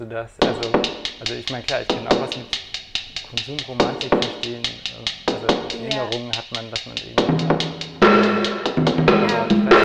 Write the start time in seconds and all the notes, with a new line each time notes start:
0.42 kick, closed hi-hat
0.63 closed hi-hat
0.74 kick
0.84 closed hi-hat
1.05 closed hi-hat
1.26 closed hi-hat
1.47 closed hi-hat
1.68 closed hi-hat
1.90 kick, closed hi-hat
2.11 kick, closed hi-hat
2.32 closed hi-hat
2.53 closed hi-hat
2.74 closed hi-hat
2.95 closed hi-hat
3.16 closed hi-hat
3.37 closed hi-hat
3.59 closed hi-hat
3.80 kick, closed hi-hat
4.01 closed hi-hat
4.12 kick
4.22 closed hi-hat
4.43 closed hi-hat
4.64 closed hi-hat
4.86 closed hi-hat
5.07 closed hi-hat
5.28 kick, closed hi-hat
5.49 kick, closed hi-hat
5.70 closed hi-hat
5.91 closed hi-hat
6.12 closed hi-hat
6.33 closed hi-hat
6.55 closed hi-hat
6.76 closed hi-hat
6.97 closed hi-hat
7.18 kick, closed hi-hat
7.29 low conga
7.39 closed hi-hat
7.50 kick
7.60 closed hi-hat
7.81 closed hi-hat
8.02 snare, closed hi-hat, high conga
8.23 closed hi-hat
8.44 closed hi-hat
8.66 kick, closed hi-hat
8.77 low conga
8.87 kick, closed hi-hat
8.98 low conga
9.08 snare, closed hi-hat, high conga
9.29 closed hi-hat
9.50 closed hi-hat, high conga
9.71 snare, closed hi-hat